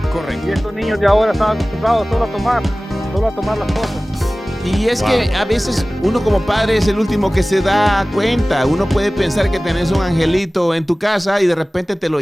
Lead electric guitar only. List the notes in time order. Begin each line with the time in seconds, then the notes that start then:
0.04 A#3 A#4
0.82 C4 C5
1.08 A#3 A#4
1.86 A#3 A#4
2.12 G3 G4
3.43 G#3 G#4
4.21 A#3 A#4
4.99 C4 C5
5.78 A#3 A#4
5.91 C4 C5
6.04 C4 C5
6.30 G#3 G#4
7.34 C4 C5
7.87 G#3 G#4
8.23 G4
8.39 C4 C5
8.91 C4 C5
9.17 D#4 D#5
9.43 F4 F5
9.69 C#4 C#5
9.95 C4 C5
10.21 D#4 D#5